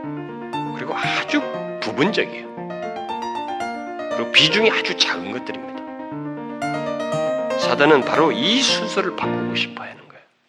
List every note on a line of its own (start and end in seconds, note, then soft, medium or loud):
0.04 0.16 D3 medium
0.17 0.30 F4 medium
0.29 0.42 A#3 medium
0.41 0.55 F4 medium
0.53 0.66 D3 medium
0.53 0.76 A5 loud
0.66 0.79 A#3 medium
0.78 0.92 D4 medium
0.91 1.04 F4 medium
0.91 1.04 G5 medium
1.03 1.17 D#3 medium
1.03 1.16 F5 loud
1.16 1.30 F#4 soft
1.16 1.30 D5 medium
1.28 1.43 A#3 soft
1.28 1.42 D#5 medium
1.41 1.55 F#4 medium
1.41 1.55 C5 medium
1.54 1.67 F3 medium
1.54 2.06 D#5 medium
1.68 1.81 F4 soft
1.81 1.94 A#3 soft
1.93 2.07 F4 soft
2.05 2.19 F3 medium
2.05 2.70 D5 medium
2.19 2.33 A#3 medium
2.32 2.45 F4 soft
2.45 2.58 A#3 soft
2.57 2.70 F3 medium
2.70 2.84 F4 soft
2.70 2.83 D#5 medium
2.82 2.97 A3 medium
2.82 2.96 F5 medium
2.96 3.09 F4 soft
2.96 3.09 G5 medium
3.09 3.22 A#3 medium
3.09 3.22 A5 loud
3.22 3.36 F4 medium
3.22 3.35 A#5 loud
3.35 3.49 D4 medium
3.35 3.48 A5 loud
3.48 3.62 F4 medium
3.48 3.61 G5 medium
3.60 3.73 A#3 medium
3.60 3.99 F5 loud
3.74 3.87 D4 medium
3.87 4.00 F4 medium
3.99 4.12 D4 medium
3.99 4.12 D#5 medium
4.11 4.24 A#3 medium
4.11 4.36 D5 loud
4.24 4.37 F4 medium
4.36 4.50 D4 medium
4.36 4.49 C5 medium
4.50 4.62 F4 medium
4.50 4.62 A#4 medium
4.62 4.75 C4 medium
4.62 5.87 A4 medium
4.75 4.88 D#4 medium
4.87 5.01 C4 medium
5.00 5.13 D#4 medium
5.13 5.24 C4 medium
5.25 5.38 C4 medium
5.38 5.51 D#4 medium
5.50 5.62 C4 medium
5.63 5.75 C4 medium
5.75 5.88 D#4 medium
5.87 6.00 C4 medium
5.99 6.12 D#4 medium
6.11 6.24 D3 medium
6.25 6.38 D4 medium
6.37 6.50 A#3 medium
6.49 6.63 D4 medium
6.62 6.75 D3 medium
6.62 6.75 F5 loud
6.74 6.88 A#3 medium
6.74 6.87 D#5 loud
6.86 7.01 D4 medium
6.86 7.00 D5 loud
7.00 7.13 A#3 medium
7.00 7.10 D#5 loud
7.12 7.26 D#3 medium
7.12 7.51 D#5 loud
7.26 7.39 C4 medium
7.38 7.52 A#3 medium
7.50 7.64 C4 medium
7.50 7.64 C5 loud
7.62 7.76 F3 medium
7.62 7.98 D5 loud
7.75 7.90 D4 medium
7.89 8.04 A#3 medium
8.02 8.16 D4 medium
8.02 8.16 D#5 loud
8.14 8.29 F3 medium
8.14 8.64 D5 loud
8.29 8.43 A#3 medium
8.43 8.57 D4 medium
8.56 8.69 A#3 medium
8.68 8.82 F3 medium
8.68 9.20 C5 loud
8.83 8.97 D#4 medium
8.96 9.11 A3 medium
9.11 9.24 D#4 medium
9.22 9.53 A#2 medium
9.22 9.53 F3 medium
9.22 9.54 D4 medium
9.22 9.54 F4 medium
9.22 9.54 A#4 medium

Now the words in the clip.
그리고 아주 부분적이에요. 그리고 비중이 아주 작은 것들입니다. 사단은 바로 이 순서를 바꾸고 싶어 하는 거예요.